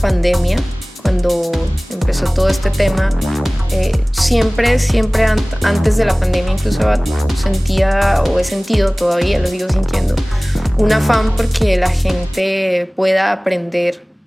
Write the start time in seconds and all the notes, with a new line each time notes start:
0.09 kick, closed hi-hat, shaker
0.23 closed hi-hat
0.33 E1, open hi-hat, shaker
0.48 shaker
0.57 kick, snare, closed hi-hat
0.71 closed hi-hat
0.82 open hi-hat, shaker
0.96 shaker
1.05 kick, snare, closed hi-hat, shaker
1.19 closed hi-hat
1.29 open hi-hat, shaker
1.43 closed hi-hat, shaker
1.53 D2, kick, snare, closed hi-hat, shaker
1.67 closed hi-hat
1.77 open hi-hat, shaker
1.91 closed hi-hat, shaker
2.01 E1, kick, closed hi-hat, shaker
2.15 closed hi-hat
2.26 E1, open hi-hat, shaker
2.40 shaker
2.49 kick, snare, closed hi-hat, shaker
2.63 F#1, closed hi-hat
2.73 open hi-hat, shaker
2.87 E1, shaker
2.97 kick, closed hi-hat, shaker
3.11 closed hi-hat
3.21 D2, open hi-hat, shaker
3.35 closed hi-hat, shaker
3.45 kick, snare, closed hi-hat, shaker
3.59 E1, closed hi-hat
3.69 open hi-hat, shaker
3.83 closed hi-hat, shaker
3.93 kick, closed hi-hat, shaker
4.07 closed hi-hat
4.17 E1, open hi-hat, shaker
4.31 closed hi-hat, shaker
4.42 kick, snare, closed hi-hat, shaker
4.55 closed hi-hat
4.65 G1, open hi-hat, shaker
4.79 closed hi-hat, shaker
4.89 kick, snare, closed hi-hat, shaker
5.03 closed hi-hat
5.13 E1, open hi-hat, shaker
5.27 closed hi-hat, shaker
5.37 kick, snare, closed hi-hat, shaker
5.51 closed hi-hat
5.61 E2, open hi-hat, shaker
5.75 closed hi-hat, shaker
5.85 E1, kick, closed hi-hat, shaker
5.99 closed hi-hat
6.10 E1, open hi-hat, shaker
6.24 shaker
6.33 kick, snare, closed hi-hat, shaker
6.47 F#1, closed hi-hat
6.58 open hi-hat, shaker
6.71 E1, shaker
6.81 kick, closed hi-hat, shaker
6.95 closed hi-hat
7.05 D2, open hi-hat, shaker
7.19 closed hi-hat, shaker
7.29 kick, snare, closed hi-hat, shaker
7.43 E1, closed hi-hat
7.54 open hi-hat, shaker
7.67 closed hi-hat, shaker
7.77 kick, closed hi-hat, shaker
7.91 closed hi-hat
8.01 E1, open hi-hat, shaker
8.16 shaker
8.25 kick, snare, closed hi-hat, shaker
8.39 closed hi-hat
8.50 open hi-hat, shaker
8.64 shaker
8.73 kick, snare, closed hi-hat, shaker
8.87 closed hi-hat
8.98 open hi-hat, shaker
9.11 closed hi-hat, shaker
9.21 D2, kick, snare, closed hi-hat, shaker
9.35 closed hi-hat
9.46 open hi-hat, shaker
9.59 closed hi-hat, shaker
9.69 E1, kick, closed hi-hat, shaker
9.83 closed hi-hat
9.93 E1, open hi-hat, shaker
10.08 shaker
10.17 kick, snare, closed hi-hat, shaker
10.31 F#1, closed hi-hat
10.42 open hi-hat, shaker
10.55 E1, shaker
10.65 kick, closed hi-hat, shaker
10.79 closed hi-hat
10.89 D2, open hi-hat, shaker
11.03 closed hi-hat, shaker
11.13 kick, snare, closed hi-hat, shaker
11.27 E1, closed hi-hat
11.37 open hi-hat, shaker
11.51 closed hi-hat, shaker
11.61 kick, closed hi-hat, shaker
11.75 closed hi-hat
11.85 E1, open hi-hat, shaker
12.00 shaker
12.09 kick, snare, closed hi-hat, shaker
12.23 closed hi-hat
12.33 open hi-hat, shaker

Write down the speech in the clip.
pandemia, cuando empezó todo este tema. Eh, siempre, siempre antes de la pandemia, incluso sentía o he sentido todavía, lo sigo sintiendo, un afán porque la gente pueda aprender